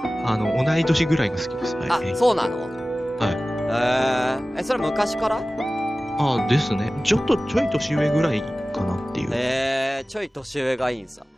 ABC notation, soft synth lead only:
X:1
M:4/4
L:1/16
Q:1/4=76
K:Bphr
V:1 name="Soft synth lead"
f2 e e B4 B4 B4 | d6 z2 e4 g4 | f4 z2 e2 d6 z2 |]